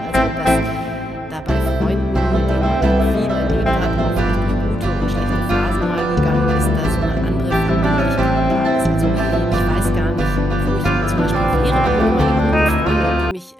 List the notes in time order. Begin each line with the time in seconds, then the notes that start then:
0.14 A1 A3 C4 E4 A4 C5 E5
0.45 A1 A3 C4 E4 A4 C5 E5
1.48 C2 C3 G3 A3 E4 A4 C5 E5
1.66 A4 C5 E5
1.80 G3 A3 E4, muted cavaquinho stroke
2.15 C2 G2 C4 E4 A4 C5 E5
2.33 E3 G3 A3 E4 A4 C5 E5
2.47 G3 E4 A4 C5 E5
2.62 G3 A3 C4 E4 A4 C5 E5
2.82 C2 C3 G3 A3 B3 E4 A4 C5 E5
3.00 A3 A4 C5 E5
3.14 G3 G#3 A3 E4, muted cavaquinho stroke
3.29 G3 A4 C5 E5
3.49 A1 G2 A3
3.66 G3 A3 C4 E4 A4 C5 E5
3.81 E4 A4 C5 E5
3.97 F3 B3 D4 A4 C5 E5
4.16 G1 G2 F4 G4 B4 D5
4.33 G4 B4 D5
4.49 F3 B3 D4, muted cavaquinho stroke
4.82 G1 D3 F4 G4 B4 D5
5.00 F3 B3 D4 G4 B4 D5
5.15 F4 G4 B4 D5
5.30 F3 B3 D4 G4 B4 D5
5.49 G1 G2 F3 B3 D4 F4 G4 B4 D5
5.67 E4 G4 B4 D5
5.81 F3 B3 D4, muted cavaquinho stroke
5.97 B3 G4 B4 D5
6.17 D2 D3
6.34 F3 B3 D4 G4 B4 D5
6.48 F4 G4 B4 D5
6.64 G3 E4 G4 B4 D5
6.83 A1 A2 G4 C5 E5 A5
7.01 C5 E5 A5
7.16 G3 C4 E4, muted cavaquinho stroke
7.50 A1 E3 G4 C5 E5 A5
7.68 G3 C4 E4 C5 E5 A5
7.82 D4 G4 C5 E5 A5
7.98 C#4 C5 E5 A5
8.18 A1 A2 G3 C4 E4 G4 C5 E5 A5
8.36 C5 E5 A5
8.50 G3 C4 E4, muted cavaquinho stroke
8.65 C5 E5 A5
8.84 A1 E3
9.02 G3 C4 E4 C5 E5 A5
9.17 G4 C5 E5 A5
9.32 F3 B3 D4 C5 E5 A5
9.52 G1 G2 F4 G4 B4 D5
9.68 G4 B4 D5
9.84 F3 B3 D4, muted cavaquinho stroke
10.18 G1 D3 F4 G4 B4 D5
10.35 F3 B3 D4 G4 B4 D5
10.50 F4 G4 B4 D5
10.66 F3 B3 D4 G4 B4 D5
10.84 G1 G2 F3 B3 D4 F4 G4 B4 D5
11.02 E4 G4 B4 D5
11.17 A1 F3 B3 D4, muted cavaquinho stroke
11.33 C4 G4 B4 D5
11.53 B1 D3 B3
11.70 F3 B3 C4 D4 G4 B4 D5
11.84 D2 B3 F4 G4 B4 D5
11.99 A3 C4 F4 G4 B4 D5
12.11 B3
12.19 D2 D3 C4 F4 A4 C5 D5
12.37 D4 A4 C5 D5
12.52 A3 C4 D#4 F4, muted cavaquinho stroke
12.69 E4
12.86 D2 A2 F4 A4 C5 D5
13.04 A3 C4 F4 A4 C5 D5
13.19 F4 A4 C5 D5